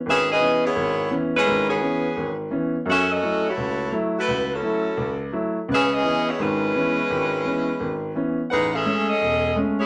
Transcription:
X:1
M:4/4
L:1/8
Q:"Swing" 1/4=170
K:C#m
V:1 name="Saxophone section"
[CGBe] [CGBd]2 [B,EGc]3 z [G,CEB]- | [G,CEB] [E,B,CG]4 z3 | [CFAe] [CFAd]2 [A,EFc]3 z [A,EFB]- | [A,EFB] [F,CEA]4 z3 |
[CGBe] [CGBd]2 [B,EGc] [G,CEB]4- | [G,CEB]6 z2 | [DGBf] [CGAe]2 [CGAd]3 z [A,EGc] |]
V:2 name="Grand piano" clef=bass
G,,,2 [E,B,C] z G,,,2 [E,B,C] z | [G,,,G,,]2 [E,B,C] z G,,,2 [E,B,C] z | [F,,F,]2 [F,A,E] z C,,2 [F,A,E] z | C,,2 [F,A,E] z C,,2 [F,A,E] z |
[C,,C,]2 [E,B,C] z [G,,,G,,]2 [E,B,C] z | G,,,2 [E,B,C] z G,,,2 [E,B,C] z | A,,,2 [G,A,C] z E,,,2 [G,A,C] z |]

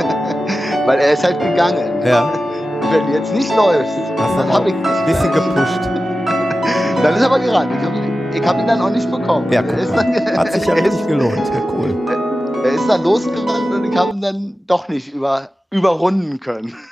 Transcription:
X:1
M:6/8
L:1/16
Q:3/8=86
K:A
V:1 name="Grand piano"
[Afa]6 [Fdf]6 | [=Fd=f]6 [dad']6 | [cac']6 [Aea]6 | [K:E] [cac']6 [ec'e']3 d' [cc']2 |
[fc'f']6 [ec'e']3 b [cc']2 | [Bfb]12 | [Geg]6 z6 | [Ee]6 [Bb]6 |
[Gg]6 [dd']4 [cc']2 | [Bb]4 [cc']2 [Bb]4 [Aa]2 |]
V:2 name="Grand piano"
[A,,,A,,] D, D F D F D F D A, D, A, | [A,,,A,,] D, D =F D F D F D A, D, A, | [A,,,A,,] E, C E C E C E C A, E, A, | [K:E] [A,,,A,,] F, C E F E C F C E, F, E, |
[^A,,,^A,,] F, C E F E C F C E, F, E, | [B,,,B,,] B, D F D B, C,, E, G, E G, G | B,,, E, B, E B, E B,,, D, B, F D B | E,, E D E B, G, A, B, G, A, B, G, |
D,, F E F B, F G F B, C F B, | E,, E D E B, G, A, B, G, A, B, G, |]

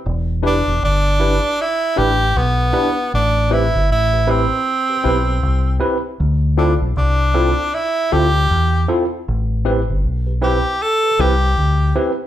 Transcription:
X:1
M:4/4
L:1/16
Q:"Swing 16ths" 1/4=78
K:Am
V:1 name="Tine electric piano"
z2 [DEGB] z3 [DEGB] z3 [DEGB] z3 [DEGB] z | z2 [CEGB] z2 [GB] [CEGB] z2 [GB] [CEGB] z3 [CEGB] z | z2 [CEFA] z3 [CEFA] z3 [CEFA] z3 [CEFA] z | z2 [CEGB] z2 [GB] [CEGB] z2 [GB] [CEGB] z3 [CEGB] z |]
V:2 name="Tenor saxophone"
z2 D2 D4 E2 G2 B,4 | D2 E2 E2 C8 z2 | z2 D2 D4 E2 G4 z2 | z6 G2 A2 G4 z2 |]
V:3 name="Fingered electric bass" clef=bass
E,,,3 E,,, G,,,3 z3 A,,,2 B,,,2 z2 | A,,,3 G,,, A,,,3 z3 B,,,2 C,,2 z2 | D,,3 B,,, C,,3 z3 D,,2 E,,2 z2 | A,,,3 G,,, B,,,3 z3 C,,2 D,,2 z2 |]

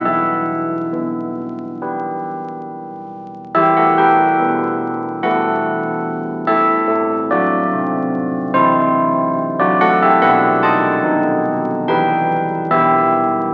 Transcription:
X:1
M:4/4
L:1/16
Q:1/4=72
K:Em
V:1 name="Church bells"
e12- e2 z2 | [Ge] [Af] [Bg]6 [Af]6 [Ae]2- | [Ae]2 [Fd]6 [Ec]4- [Ec] [Fd] [Af] [Ge] | [Bf]2 [^da]6 [Bg]4 [Ge]4 |]
V:2 name="Church bells"
E,4 B,4 [GB]8 | E,4 B,4 [B,E]8 | A,4 C4 C8 | B,4 [B,^D]4 E,4 [B,E]4 |]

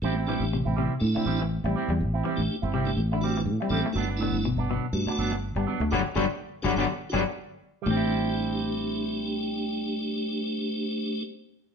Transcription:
X:1
M:4/4
L:1/16
Q:"Swing 16ths" 1/4=122
K:Ador
V:1 name="Tonewheel organ"
[A,DG] z [A,DG]2 z4 [A,DE]3 z4 z | z3 [A,DG]2 z2 [A,DG] z2 [A,DF]2 z2 [A,DA] z | [A,DF] z [A,DE]2 z4 [A,DF]3 z4 z | [DFG] z [DFG] z3 [DFG] [DFG] z2 [DFG] z4 z |
[A,DG]16- | [A,DG]16 |]
V:2 name="Clean electric guitar"
[G,CE] [CE] [G,CE] z2 [CE] [G,CE] z2 [CE] [G,CE] z2 [CE] [G,CE] z | z [CE] [G,CE] z2 [CE] [G,CE] z2 E [G,C] z2 [CE] [G,CE] z | [F,B,D] [B,D] [F,B,] z2 [B,D] [F,B,D] z2 [B,D] [F,B,D] z2 [B,D] [F,B,D] z | [G,B,D] z [G,B,D] z3 [G,B,D] [G,B,D] z2 [G,B,D] z4 z |
[G,CE]16- | [G,CE]16 |]
V:3 name="Clean electric guitar" clef=bass
z2 E,2 C,2 C,2 z D,2 E,2 G,2 G, | z2 E,2 z2 C,2 z D,2 E,2 G,2 A, | z2 D,2 B,,2 B,,2 z4 z G,2 A, | [D,F,G,] z [D,F,G,] z3 [D,F,G,] [D,F,G,] z2 [D,F,G,] z4 z |
A,,2 z12 z2 | z16 |]
V:4 name="Fingered electric bass" clef=bass
A,,,3 A,,,2 A,,,2 z A,, z A,,,3 A,,, z E,, | A,,,2 z A,,, z G,,,3 A,,,4 A,, z A,,, z | G,,,3 G,,,2 G,,,2 z G,, z G,,,3 G,,, z D,, | G,,, z G,,, z3 G,,, G,,, z2 G,,, z4 z |
A,,,16- | A,,,16 |]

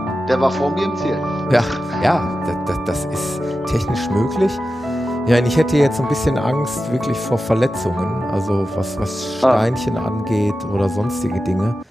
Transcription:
X:1
M:4/4
L:1/16
Q:1/4=62
K:Dlyd
V:1 name="Grand piano"
a d' a d' d d' A d' a d' a d' d d' A d' | g b g b e b G b a c' a c' e c' A c' | a d' a d' d d' A d' a c' a c' g d' g d' |]
V:2 name="Grand piano" clef=bass
F,, F, D2 D, F, D2 F,, F, D2 D, F, D2 | E,, G, B,2 B,, G, B,2 A,, A, C2 E, A, C2 | F,, A, D2 F, A, D2 E,, A, C2 E,, B, D2 |]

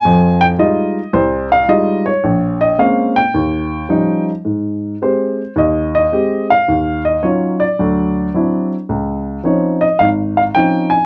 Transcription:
X:1
M:4/4
L:1/8
Q:"Swing" 1/4=108
K:Ab
V:1 name="Upright piano"
a g e2 c f e d- | d e f g4 z | z2 c2 e e2 f- | f e d =d4 z |
z2 d e f f g a |]
V:2 name="Upright piano"
[F,,F,]2 [G,A,EF] z C,,2 [G,A,EF] z | B,,,2 [A,B,CD] z E,,2 [F,G,DE] z | A,,2 [A,CG] z E,,2 [A,CG] z | E,,2 [_G,DEF] z [=D,,^F,]2 [F,C=D=E] z |
D,,2 [F,CDE] z A,,,2 [F,CDE] z |]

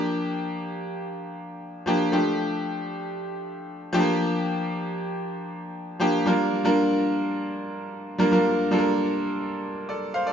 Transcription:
X:1
M:4/4
L:1/16
Q:1/4=116
K:Gdor
V:1 name="Grand piano"
[F,B,DG]4- [F,B,DG] z8 z [F,B,DG]2 | [F,A,DG]6- [F,A,DG] z6 z [F,A,B,DG]2- | [F,A,B,DG]4- [F,A,B,DG] z8 z [F,B,DG]2 | [G,B,DFB]2 z [G,B,DFB]6- [G,B,DFB] z4 z [G,B,DFB] |
[G,B,DFB]2 z [G,B,DFAB]6- [G,B,DFAB] z2 [Ad]2 [cf] [Ad] |]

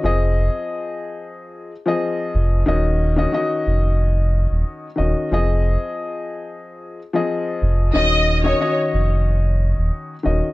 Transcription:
X:1
M:4/4
L:1/16
Q:"Swing 16ths" 1/4=91
K:Fphr
V:1 name="Violin section"
z16 | z16 | z16 | e3 d2 z8 z3 |]
V:2 name="Upright piano"
[F,CAe]8- [F,CAe]2 z [F,CAe]4- [F,CAe] | [E,DGe]3 [E,DGe] [E,DGe]8- [E,DGe] z [E,DGe]2 | [F,CAe]8- [F,CAe]2 z [F,CAe]4- [F,CAe] | [E,DGe]3 [E,DGe] [E,DGe]8- [E,DGe] z [E,DGe]2 |]
V:3 name="Sub bass" clef=bass
F,,,3 z8 z3 F,,,2 | E,,,4 z2 F,,,4- F,,, E,,, z2 E,,, z | F,,,3 z8 z3 F,,,2 | E,,,4 z2 F,,,4- F,,, E,,, z2 E,,, z |]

